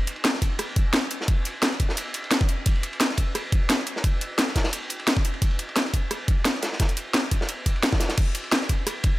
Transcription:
0.07 closed hi-hat medium
0.07 ride medium
0.16 ride soft
0.24 snare loud
0.24 closed hi-hat medium
0.24 ride medium
0.34 snare medium
0.42 kick medium
0.42 closed hi-hat medium
0.42 ride medium
0.59 cross-stick medium
0.59 closed hi-hat medium
0.59 ride loud
0.76 kick loud
0.76 closed hi-hat medium
0.76 ride medium
0.93 snare loud
0.93 closed hi-hat medium
0.93 ride medium
1.02 snare soft
1.11 closed hi-hat medium
1.11 ride medium
1.21 snare soft
1.28 kick loud
1.28 closed hi-hat medium
1.28 ride medium
1.45 closed hi-hat medium
1.45 ride medium
1.63 snare loud
1.63 closed hi-hat medium
1.63 ride medium
1.72 snare soft
1.80 kick medium
1.80 closed hi-hat medium
1.80 ride medium
1.89 snare medium
1.97 closed hi-hat medium
1.97 ride loud
2.14 closed hi-hat medium
2.14 ride medium
2.24 ride soft
2.31 snare loud
2.31 closed hi-hat medium
2.31 ride medium
2.40 kick loud
2.40 snare soft
2.49 closed hi-hat medium
2.49 ride medium
2.66 kick loud
2.66 closed hi-hat medium
2.66 ride medium
2.76 ride soft
2.83 closed hi-hat medium
2.83 ride medium
2.93 ride soft
3.00 snare loud
3.00 closed hi-hat medium
3.00 ride medium
3.10 snare soft
3.17 kick medium
3.17 closed hi-hat medium
3.17 ride medium
3.35 cross-stick medium
3.35 closed hi-hat medium
3.35 ride medium
3.52 kick loud
3.52 closed hi-hat medium
3.52 ride medium
3.69 snare loud
3.69 closed hi-hat medium
3.69 ride medium
3.79 snare soft
3.86 closed hi-hat medium
3.86 ride medium
3.96 snare medium
4.04 kick loud
4.04 closed hi-hat medium
4.04 ride medium
4.21 closed hi-hat medium
4.21 ride medium
4.38 snare loud
4.38 closed hi-hat medium
4.38 ride medium
4.48 snare soft
4.56 kick medium
4.56 snare medium
4.56 closed hi-hat medium
4.56 ride medium
4.64 snare medium
4.64 ride medium
4.73 closed hi-hat medium
4.73 ride loud
4.90 closed hi-hat medium
4.90 ride medium
4.99 ride soft
5.07 snare loud
5.07 closed hi-hat medium
5.07 ride medium
5.17 kick loud
5.17 snare soft
5.25 closed hi-hat medium
5.25 ride medium
5.34 ride soft
5.42 kick loud
5.42 closed hi-hat loud
5.42 ride loud
5.51 ride soft
5.59 closed hi-hat medium
5.59 ride medium
5.69 ride soft
5.76 snare loud
5.76 closed hi-hat medium
5.76 ride medium
5.85 snare soft
5.94 kick medium
5.94 closed hi-hat medium
5.94 ride medium
6.11 cross-stick medium
6.11 closed hi-hat loud
6.11 ride medium
6.28 kick loud
6.28 closed hi-hat medium
6.28 ride medium
6.45 snare loud
6.45 closed hi-hat loud
6.45 ride medium
6.55 snare soft
6.62 snare loud
6.62 closed hi-hat medium
6.62 ride medium
6.72 snare soft
6.79 kick loud
6.79 snare loud
6.79 closed hi-hat loud
6.79 ride medium
6.89 closed hi-hat soft
6.97 closed hi-hat medium
6.97 ride medium
7.14 snare loud
7.14 closed hi-hat medium
7.14 ride medium
7.23 snare soft
7.31 kick medium
7.31 closed hi-hat medium
7.31 ride medium
7.41 snare medium
7.49 closed hi-hat loud
7.49 ride medium
7.66 kick medium
7.66 closed hi-hat medium
7.66 ride medium
7.76 ride soft
7.83 snare loud
7.83 closed hi-hat loud
7.83 ride medium
7.92 kick loud
7.92 snare loud
7.92 ride medium
8.00 snare loud
8.00 closed hi-hat medium
8.00 ride medium
8.09 snare loud
8.09 closed hi-hat soft
8.09 ride medium
8.17 kick loud
8.17 closed hi-hat loud
8.17 crash medium
8.17 ride medium
8.28 ride soft
8.35 closed hi-hat medium
8.35 ride medium
8.44 ride soft
8.52 snare loud
8.52 closed hi-hat loud
8.52 ride medium
8.62 snare soft
8.69 kick medium
8.69 closed hi-hat medium
8.69 ride medium
8.87 cross-stick medium
8.87 closed hi-hat loud
8.87 ride medium
9.03 kick loud
9.03 closed hi-hat medium
9.03 ride medium

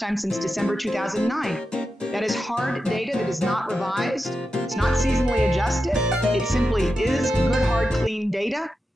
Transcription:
0.30 0.49 F3 medium
0.30 0.49 C4 medium
0.30 0.49 E4 medium
0.30 0.49 A4 medium
0.58 0.68 F3 medium
0.58 0.69 C4 medium
0.58 0.69 E4 medium
0.58 0.69 A4 medium
0.87 1.05 F3 soft
0.87 1.05 C4 soft
0.87 1.05 E4 medium
0.87 1.06 A4 soft
1.15 1.25 F3 medium
1.15 1.25 C4 medium
1.15 1.26 E4 medium
1.15 1.26 A4 medium
1.43 1.62 D#3 soft
1.43 1.62 A#3 medium
1.43 1.62 C#4 medium
1.43 1.62 G4 medium
1.43 1.62 A#4 medium
1.72 1.82 D#3 medium
1.72 1.82 A#3 medium
1.72 1.82 C#4 medium
1.72 1.82 G4 medium
1.72 1.82 A#4 medium
2.00 2.18 D#3 soft
2.00 2.19 A#3 medium
2.00 2.19 C#4 medium
2.00 2.19 G4 soft
2.00 2.19 A#4 medium
2.28 2.38 D#3 medium
2.28 2.38 A#3 medium
2.28 2.39 C#4 medium
2.28 2.39 G4 medium
2.28 2.39 A#4 medium
2.57 2.75 F#2 soft
2.57 2.75 C#3 medium
2.57 2.75 F3 medium
2.57 2.75 A#3 medium
2.57 2.76 C#4 medium
2.57 2.76 F#4 medium
2.85 2.95 F#2 medium
2.85 2.95 C#3 medium
2.85 2.95 F3 medium
2.85 2.95 A#3 medium
2.85 2.96 C#4 medium
2.85 2.96 F#4 medium
3.13 3.31 F#2 medium
3.13 3.31 C#3 medium
3.13 3.32 F3 medium
3.13 3.32 A#3 medium
3.13 3.32 C#4 medium
3.13 3.32 F#4 medium
3.41 3.51 F#2 medium
3.41 3.51 C#3 medium
3.41 3.51 F3 medium
3.41 3.51 A#3 medium
3.41 3.51 C#4 medium
3.41 3.52 F#4 medium
3.69 3.88 C3 medium
3.69 3.88 F3 medium
3.69 3.88 A#3 medium
3.69 3.88 F4 medium
3.69 3.88 G4 medium
3.97 4.07 C3 medium
3.97 4.07 F3 medium
3.97 4.08 A#3 medium
3.97 4.08 F4 medium
3.97 4.08 G4 medium
4.24 4.43 C3 soft
4.24 4.44 F3 medium
4.24 4.44 A#3 medium
4.24 4.44 F4 medium
4.24 4.44 G4 medium
4.53 4.63 C3 medium
4.53 4.64 F3 medium
4.53 4.64 A#3 medium
4.53 4.64 F4 medium
4.53 4.64 G4 medium
4.69 4.95 F4 medium
4.69 4.97 A4 medium
4.80 5.25 F1 medium
4.80 5.00 F3 medium
4.80 5.00 C4 medium
4.80 5.00 D#4 medium
4.80 5.01 A4 medium
4.98 5.24 A4 medium
4.98 5.25 C5 medium
5.09 5.19 F3 medium
5.09 5.20 C4 medium
5.09 5.20 D#4 medium
5.09 5.20 A4 medium
5.25 5.78 A4 medium
5.25 5.79 C5 medium
5.37 5.82 C2 medium
5.37 5.56 F3 soft
5.37 5.56 C4 medium
5.37 5.56 D#4 medium
5.37 5.57 A4 medium
5.66 5.76 F3 medium
5.66 5.77 C4 medium
5.66 5.77 D#4 medium
5.66 5.77 A4 medium
5.93 6.38 A#1 medium
5.93 6.13 D3 medium
5.93 6.13 F3 medium
5.93 6.13 A#3 medium
5.93 6.13 D4 medium
5.93 6.13 G#4 medium
5.93 6.12 A#4 medium
5.93 6.11 D5 medium
6.10 6.20 D5 medium
6.10 6.23 F5 medium
6.21 6.32 D3 medium
6.21 6.33 F3 medium
6.21 6.33 A#3 medium
6.21 6.33 D4 medium
6.21 6.33 G#4 medium
6.21 6.36 A#4 medium
6.21 6.38 D#5 medium
6.37 6.64 A#4 medium
6.37 6.65 D5 medium
6.50 6.95 F1 medium
6.50 6.69 D3 medium
6.50 6.69 F3 medium
6.50 6.70 A#3 medium
6.50 6.70 D4 medium
6.50 6.70 G#4 medium
6.79 6.89 D3 medium
6.79 6.89 F3 medium
6.79 6.89 A#3 medium
6.79 6.90 D4 medium
6.79 6.89 G#4 medium
6.93 7.20 F4 medium
6.93 7.23 A4 medium
7.05 7.28 F1 medium
7.05 7.25 F3 medium
7.05 7.25 C4 medium
7.05 7.26 D#4 medium
7.05 7.26 A4 medium
7.21 7.48 A4 medium
7.21 7.49 C5 medium
7.34 7.58 G1 medium
7.34 7.45 F3 medium
7.34 7.45 C4 medium
7.34 7.45 D#4 medium
7.34 7.46 A4 medium
7.50 8.02 A4 medium
7.50 8.04 C5 medium
7.62 7.86 A1 medium
7.62 7.81 F3 medium
7.62 7.82 C4 medium
7.62 7.82 D#4 medium
7.62 7.82 A4 medium
7.90 8.07 A#1 medium
7.90 8.01 F3 medium
7.90 8.01 C4 medium
7.90 8.02 D#4 medium
7.90 8.02 A4 medium

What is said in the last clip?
time since December 2009. That is hard data that is not revised, it's not seasonally adjusted. It simply is good, hard, clean data.